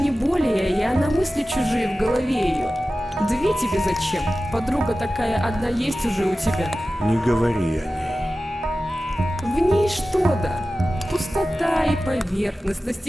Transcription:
Already playing: tanpura D#2 A#2 D#3
0.36 tanpura A#2
0.41 bansuri D#5, tabla na
0.71 bansuri F#5
0.96 tanpura D#3, bansuri D#5, tabla na, tabla ge
1.23 bansuri E5
1.52 bansuri F#5, tabla na
1.57 tanpura D#3
2.08 tabla na
2.17 tanpura D#2
2.34 bansuri F#5
2.62 tabla tin
2.78 tanpura A#2
2.90 bansuri G#5, tabla na
3.17 bansuri A#5, tabla na
3.40 tanpura D#3
3.45 bansuri B5, tabla na
3.72 bansuri A#5, tabla tin, tabla ge
3.97 tanpura D#3
4.03 bansuri G#5
4.27 tabla na, tabla ge
4.54 bansuri F#5, tabla ge
4.60 tanpura D#2
4.81 bansuri G#5, tabla na, tabla ge
5.21 tanpura A#2
5.37 tabla tin, tabla ge
5.77 tanpura D#3
5.91 bansuri A#5, tabla te
6.05 bansuri G#5, tabla te
6.19 bansuri F#5, tabla ke
6.33 bansuri E5, tabla te
6.37 tanpura D#3
6.47 bansuri F#5, tabla na, tabla ge
6.62 bansuri G#5
6.74 bansuri A#5, tabla te
6.87 bansuri B5
6.98 tanpura D#2, bansuri G#5, tabla na
7.15 bansuri A#5
7.29 bansuri B5, tabla na
7.43 bansuri A#5
7.56 tanpura A#2, tabla na
7.84 bansuri F#5
8.09 tabla tin
8.17 tanpura D#3
8.37 bansuri G#5
8.63 bansuri A#5, tabla na
8.76 tanpura D#3
8.89 bansuri B5
9.16 bansuri A#5, tabla tin, tabla ge
9.35 tanpura D#2
9.43 bansuri G#5
9.71 tabla na, tabla ge
9.96 tanpura A#2, bansuri F#5, tabla te
10.25 tanpura A#2, bansuri G#5, tabla na, tabla ge
10.69 bansuri G5
10.79 bansuri F#5, tabla tin, tabla ge
10.84 tanpura D#3
11.08 tabla na
11.20 tabla ke
11.35 bansuri D#5, tabla na
11.44 tanpura D#3
11.62 bansuri F#5
11.88 bansuri D#5, tabla na, tabla ge
12.02 tanpura D#2
12.17 bansuri E5

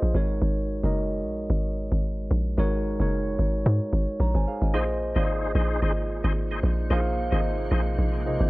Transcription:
Already playing: tine electric piano A#3 F4 G#4 C5 C#5 D#5 F5
0.03 log drum bass A#1
0.14 log drum bass G#1, tine electric piano G#3 D#4 F#4 A#4 C#5
0.42 log drum bass G#1
0.83 log drum bass F#1, tine electric piano G#3 D#4 F#4 A#4 D#5
1.23 log drum bass A#1
1.50 log drum bass G#1
1.92 log drum bass G#1
2.31 log drum bass A#1
2.58 log drum bass G#1, tine electric piano G#3 D#4 F#4 A#4 C#5
3.00 log drum bass F#1, tine electric piano G#3 D#4 F#4 A#4 C#5
3.39 log drum bass G#1
3.66 log drum bass G#2
3.93 log drum bass G#1
4.20 log drum bass A#1, tine electric piano C#5 A#5
4.35 log drum bass G#1, tine electric piano C5 G#5
4.48 tine electric piano G#4 F5
4.62 log drum bass G#1, tine electric piano F#4 D#5
4.74 log drum bass A#1, ambient pad C3 G#3 A#3 D#4, tine electric piano A#3 F4 G#4 C5 D#5, tonewheel organ D#4 G#4 C5
5.16 log drum bass G#1, tine electric piano A#3 F4 G#4 C5 D5, tonewheel organ D#4 G#4 C5
5.24 tine electric piano D#5
5.55 log drum bass A#1, tonewheel organ D#4 G#4 C5
5.82 log drum bass G#1, tonewheel organ D#4 G#4 C5
6.24 log drum bass G#1, tonewheel organ D#4 G#4 C5
6.51 tonewheel organ D#4 G#4 C5
6.63 log drum bass A#1
6.90 log drum bass A#1, tine electric piano A#3 F4 G#4 C5 F5, tonewheel organ D#4 G#4 C5
7.32 log drum bass G#1, tine electric piano A#3 F4 G#4 C5 D#5, tonewheel organ D#4 G#4 C5
7.71 log drum bass A#1, tonewheel organ D#4 G#4 C5
7.98 log drum bass A#1
8.25 tine electric piano A#3 F4 G#4 C5 D#5
8.40 log drum bass G#1

